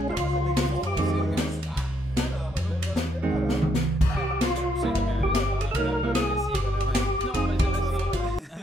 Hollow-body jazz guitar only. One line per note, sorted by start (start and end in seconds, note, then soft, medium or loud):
0.00 0.14 G#3 medium
0.00 0.14 C#4 medium
0.00 0.15 F4 medium
0.97 1.57 D#3 soft
0.97 1.58 G#3 medium
0.97 1.58 C4 medium
3.22 3.73 D#3 medium
3.22 3.73 G#3 medium
3.22 3.74 C4 medium
4.82 5.33 G3 medium
4.82 5.33 A#3 medium
4.82 5.33 E4 medium
5.77 5.99 F#3 medium
5.77 5.99 A3 soft
5.77 6.00 D#4 medium
6.03 6.36 G3 soft
6.03 6.36 A#3 medium
6.03 6.37 E4 medium
7.35 7.95 F3 soft
7.35 7.95 C4 medium
7.35 7.95 D#4 medium